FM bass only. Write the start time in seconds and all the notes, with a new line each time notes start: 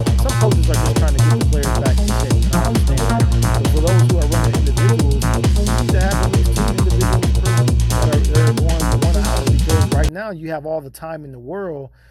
0.29 A#2
0.74 A#1
1.19 A#2
1.63 A#1
2.08 A#1
2.53 A#1
2.98 G#1
3.42 A#1
3.87 A#2
4.32 A#1
4.77 A#2
5.22 A#1
5.66 A#1
6.11 A#1
6.56 G#1
7.01 A#1
7.45 A#2
7.90 A#1
8.35 A#2
8.80 A#1
9.25 A#1
9.69 F2